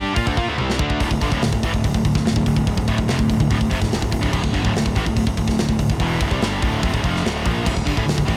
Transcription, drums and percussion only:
0.16 kick, open hi-hat
0.27 kick
0.37 kick
0.58 high tom
0.70 snare
0.79 kick
0.90 kick
1.00 kick, open hi-hat
1.11 kick
1.21 kick, open hi-hat
1.32 kick
1.42 snare, open hi-hat
1.53 kick
1.63 kick, open hi-hat
1.74 kick
1.84 kick, open hi-hat
1.94 kick
2.05 kick, open hi-hat
2.15 kick, snare
2.26 snare, open hi-hat
2.36 kick
2.46 kick, open hi-hat
2.56 kick
2.67 kick, open hi-hat
2.78 kick
2.88 kick, open hi-hat
2.98 kick
3.08 snare, open hi-hat
3.19 kick
3.30 kick, open hi-hat
3.40 kick
3.51 kick, open hi-hat
3.61 kick
3.71 kick, open hi-hat
3.82 kick, snare
3.92 snare, open hi-hat
4.02 kick
4.12 kick, open hi-hat
4.23 kick
4.33 kick, crash
4.44 kick
4.54 kick, open hi-hat
4.65 kick
4.76 snare, open hi-hat
4.86 kick
4.96 kick, open hi-hat
5.06 kick
5.17 kick, open hi-hat
5.27 kick
5.37 kick, open hi-hat
5.48 kick, snare
5.58 snare, open hi-hat
5.69 kick
5.79 kick, open hi-hat
5.90 kick
6.00 kick, open hi-hat
6.21 kick, open hi-hat
6.31 kick
6.42 snare, open hi-hat
6.62 kick, open hi-hat
6.83 kick, open hi-hat
6.94 kick
7.04 kick, open hi-hat
7.16 snare
7.26 snare, open hi-hat
7.46 kick, open hi-hat
7.66 kick, crash
7.77 kick
7.87 kick, open hi-hat
7.97 kick
8.08 snare, open hi-hat
8.18 kick
8.28 kick, open hi-hat

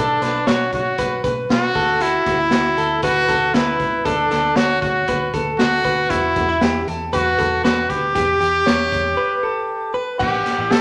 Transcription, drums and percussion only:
0.22 snare, closed hi-hat
0.47 snare, closed hi-hat
0.73 kick, closed hi-hat
0.98 kick, closed hi-hat
1.24 kick, closed hi-hat
1.50 snare, closed hi-hat
1.75 kick, open hi-hat
2.01 closed hi-hat
2.26 kick, snare, closed hi-hat
2.51 snare, closed hi-hat
2.78 closed hi-hat
3.02 kick, closed hi-hat
3.28 kick, closed hi-hat
3.54 snare, closed hi-hat
3.79 kick, closed hi-hat
4.06 kick, closed hi-hat
4.31 snare, closed hi-hat
4.56 snare, closed hi-hat
4.82 kick, closed hi-hat
5.08 kick, closed hi-hat
5.34 kick, closed hi-hat
5.59 snare, closed hi-hat
5.84 kick, closed hi-hat
6.10 kick, closed hi-hat
6.36 kick, closed hi-hat
6.61 snare, closed hi-hat
6.88 closed hi-hat
7.13 kick, closed hi-hat
7.39 kick, closed hi-hat
7.65 snare, closed hi-hat
7.90 kick, closed hi-hat
8.16 kick, closed hi-hat
8.41 closed hi-hat
8.67 snare, closed hi-hat
8.92 kick, closed hi-hat
10.20 kick, crash
10.46 snare, closed hi-hat
10.71 snare, closed hi-hat

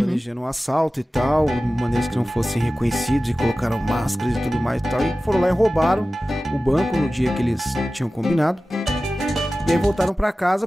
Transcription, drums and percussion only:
1.16 low agogo
1.48 low agogo
1.78 low agogo
1.96 low agogo
2.28 low agogo
2.60 low agogo
2.91 low agogo
3.08 low agogo
3.39 low agogo
3.72 low agogo
3.88 low agogo
4.20 low agogo
4.52 low agogo
4.85 low agogo
5.01 low agogo
5.32 low agogo
5.65 low agogo
5.82 low agogo
6.13 low agogo
6.45 low agogo
6.78 low agogo
6.94 low agogo
7.26 low agogo
7.59 low agogo
7.75 low agogo
8.87 kick, closed hi-hat, high conga, low conga, low agogo, maracas
8.97 low conga, maracas
9.04 closed hi-hat, maracas
9.20 closed hi-hat, low agogo
9.28 high conga, low conga, maracas
9.36 snare, closed hi-hat, low conga
9.45 low conga
9.51 closed hi-hat, low agogo, maracas
9.59 low conga, maracas
9.68 closed hi-hat, high conga, low agogo, maracas
9.83 kick, closed hi-hat, maracas
9.92 low conga
10.00 closed hi-hat, low agogo

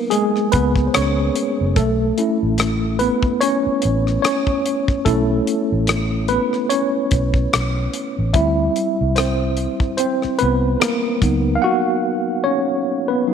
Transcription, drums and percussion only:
0.11 closed hi-hat
0.36 cross-stick
0.52 kick, closed hi-hat
0.76 kick
0.94 cross-stick, closed hi-hat
1.36 closed hi-hat
1.76 kick, closed hi-hat
2.18 closed hi-hat
2.58 cross-stick, closed hi-hat
2.99 closed hi-hat
3.22 kick
3.41 closed hi-hat
3.82 closed hi-hat
4.07 cross-stick
4.24 cross-stick, closed hi-hat
4.47 kick
4.66 closed hi-hat
4.88 kick
5.06 kick, closed hi-hat
5.47 closed hi-hat
5.87 cross-stick, closed hi-hat
6.28 closed hi-hat
6.53 cross-stick
6.70 closed hi-hat
7.11 kick, closed hi-hat
7.34 kick
7.53 cross-stick, closed hi-hat
7.94 closed hi-hat
8.34 kick, closed hi-hat
8.76 closed hi-hat
9.16 cross-stick, closed hi-hat
9.57 closed hi-hat
9.80 kick
9.98 closed hi-hat
10.22 cross-stick
10.39 closed hi-hat
10.81 cross-stick, closed hi-hat
11.22 kick, closed hi-hat

